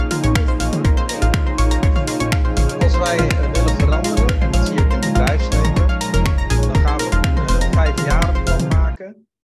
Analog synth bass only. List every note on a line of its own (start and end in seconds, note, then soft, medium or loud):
0.23 0.55 A#1 medium
0.60 0.70 A#1 medium
0.85 0.94 A#1 loud
1.22 1.31 A#1 medium
1.58 1.77 A#1 medium
1.83 1.93 A#1 medium
2.20 2.52 A#1 medium
2.57 2.66 A#1 medium
2.81 2.91 A#1 loud
3.19 3.28 A#1 medium
3.55 3.74 A#1 medium
3.80 3.89 A#1 medium
4.17 4.49 A#1 medium
4.53 4.63 A#1 loud
4.78 4.88 A#1 loud
5.15 5.24 A#1 medium
5.52 5.71 A#1 medium
5.76 5.86 G#1 medium
6.14 6.46 F1 medium
6.50 6.69 A#1 loud
6.75 6.85 F1 loud
7.12 7.21 F1 medium
7.49 7.68 F1 medium
7.73 7.83 F1 medium
8.11 8.42 F1 medium
8.47 8.57 F1 medium
8.72 8.81 F1 loud